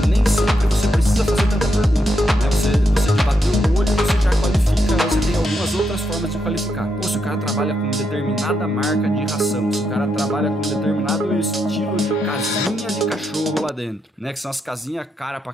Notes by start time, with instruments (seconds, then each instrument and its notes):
Already playing: synth drone G#2 G#3
0.03 synth arpeggio sound G#3, kick, closed hi-hat, ride
0.15 detuned saw bass G#1, synth arpeggio sound G#3, closed hi-hat
0.26 detuned saw bass G#1, synth arpeggio sound G#3, cross-stick, open hi-hat, ride
0.38 detuned saw bass G#1, synth arpeggio sound G#4, closed hi-hat
0.48 synth arpeggio sound G#3, kick, clap, closed hi-hat, ride
0.60 detuned saw bass G#1, closed hi-hat
0.71 detuned saw bass G#1, open hi-hat, ride
0.83 detuned saw bass G#1, synth arpeggio sound G#3, closed hi-hat
0.94 synth arpeggio sound G#3, kick, cross-stick, closed hi-hat, ride
1.05 detuned saw bass G#2, synth arpeggio sound G#3, closed hi-hat
1.16 detuned saw bass G#1, synth arpeggio sound G#3, open hi-hat, ride
1.28 detuned saw bass G#1, synth arpeggio sound G#4, closed hi-hat
1.39 synth arpeggio sound G#3, kick, clap, closed hi-hat, ride
1.51 detuned saw bass G#1, closed hi-hat
1.61 detuned saw bass F#1, cross-stick, open hi-hat, ride
1.73 detuned saw bass G#1, synth arpeggio sound G#3, closed hi-hat
1.84 synth arpeggio sound G#3, kick, closed hi-hat, ride
1.96 detuned saw bass G#1, synth arpeggio sound G#3, closed hi-hat
2.06 detuned saw bass G#1, synth arpeggio sound G#3, open hi-hat, ride
2.18 detuned saw bass G#1, synth arpeggio sound G#4, closed hi-hat
2.29 synth arpeggio sound G#3, kick, cross-stick, clap, closed hi-hat, ride
2.41 detuned saw bass G#2, closed hi-hat
2.51 detuned saw bass G#1, open hi-hat, ride
2.63 detuned saw bass G#1, synth arpeggio sound G#3, closed hi-hat
2.74 synth arpeggio sound G#3, kick, closed hi-hat, ride
2.86 detuned saw bass G#1, synth arpeggio sound G#3, closed hi-hat
2.96 detuned saw bass G#1, synth arpeggio sound G#3, cross-stick, open hi-hat, ride
3.08 detuned saw bass G#2, synth arpeggio sound G#4, closed hi-hat
3.19 synth arpeggio sound G#3, kick, clap, closed hi-hat, ride
3.31 detuned saw bass G#1, closed hi-hat
3.42 detuned saw bass G#1, open hi-hat, ride
3.54 detuned saw bass A#1, synth arpeggio sound G#3, closed hi-hat
3.64 synth arpeggio sound G#3, kick, cross-stick, closed hi-hat, ride
3.76 detuned saw bass G#1, synth arpeggio sound G#3, closed hi-hat
3.87 detuned saw bass G#1, synth arpeggio sound G#3, open hi-hat, ride
3.99 detuned saw bass G#1, synth arpeggio sound G#4, clap, closed hi-hat
4.09 synth arpeggio sound G#3, kick, clap, closed hi-hat, ride
4.21 detuned saw bass G#1, closed hi-hat
4.32 detuned saw bass G#1, cross-stick, open hi-hat, ride
4.44 detuned saw bass G#1, synth arpeggio sound G#3, closed hi-hat
4.54 synth arpeggio sound G#3, kick, closed hi-hat, ride
4.66 detuned saw bass G#2, synth arpeggio sound G#3, closed hi-hat
4.77 detuned saw bass G#1, synth arpeggio sound G#3, open hi-hat, ride
4.89 detuned saw bass G#1, synth arpeggio sound E4, closed hi-hat
5.00 synth arpeggio sound G#3, cross-stick, clap, closed hi-hat, ride
5.11 detuned saw bass G#1, synth arpeggio sound D#4, closed hi-hat
5.22 detuned saw bass F#1, open hi-hat, ride
5.34 detuned saw bass G#1, synth arpeggio sound G#3, open hi-hat
5.45 synth drone G#2 G#3, ambient pad G#3, synth arpeggio sound G#3, crash, sub drop
5.57 synth arpeggio sound G#3
5.64 synth arpeggio sound G#3, ambient pad D#4, open hi-hat
5.79 synth arpeggio sound G#4
5.90 synth arpeggio sound G#3
6.01 ambient pad D#5
6.12 open hi-hat
6.24 synth arpeggio sound G#3
6.35 synth arpeggio sound G#3
6.47 synth arpeggio sound G#3
6.57 synth arpeggio sound G#3, open hi-hat
6.69 synth arpeggio sound G#4
6.80 synth arpeggio sound G#3
6.87 ambient pad G#5
7.03 open hi-hat
7.14 synth arpeggio sound G#3
7.25 synth arpeggio sound G#3
7.37 synth arpeggio sound G#3
7.48 synth arpeggio sound G#3, open hi-hat
7.60 synth arpeggio sound G#4
7.70 synth arpeggio sound G#3
7.93 open hi-hat
8.05 synth arpeggio sound G#3
8.15 synth arpeggio sound G#3
8.27 synth arpeggio sound G#3
8.38 synth arpeggio sound G#3, open hi-hat
8.50 synth arpeggio sound G#4
8.61 synth arpeggio sound G#3
8.83 open hi-hat
8.95 synth arpeggio sound G#3
9.06 synth arpeggio sound G#3
9.18 synth arpeggio sound G#3
9.28 synth arpeggio sound G#3, ambient pad C#5, open hi-hat
9.40 synth arpeggio sound G#4
9.51 synth arpeggio sound G#3
9.73 open hi-hat
9.85 synth arpeggio sound G#3
9.96 synth arpeggio sound G#3
10.08 synth arpeggio sound G#3
10.18 synth arpeggio sound G#3, open hi-hat
10.30 synth arpeggio sound G#4
10.41 synth arpeggio sound G#3
10.63 open hi-hat
10.75 synth arpeggio sound G#3
10.86 synth arpeggio sound G#3
10.98 synth arpeggio sound G#3
11.09 synth arpeggio sound G#3, open hi-hat
11.20 synth arpeggio sound G#4
11.31 synth arpeggio sound G#3
11.54 open hi-hat
11.66 synth arpeggio sound G#3
11.76 synth arpeggio sound G#3, reverse cymbal
11.88 synth arpeggio sound G#3
11.99 synth arpeggio sound G#3, open hi-hat
12.11 synth arpeggio sound G#4
12.21 synth arpeggio sound G#3
12.44 open hi-hat
12.56 synth arpeggio sound G#3
12.66 synth arpeggio sound G#3, kick, closed hi-hat, riser
12.78 synth arpeggio sound G#3, closed hi-hat
12.89 synth arpeggio sound G#3, open hi-hat
13.01 synth arpeggio sound G#4, closed hi-hat
13.12 synth arpeggio sound G#3, kick, closed hi-hat
13.23 closed hi-hat
13.34 open hi-hat
13.46 synth arpeggio sound G#3, closed hi-hat
13.57 synth arpeggio sound G#3, ambient pad D#5, kick, closed hi-hat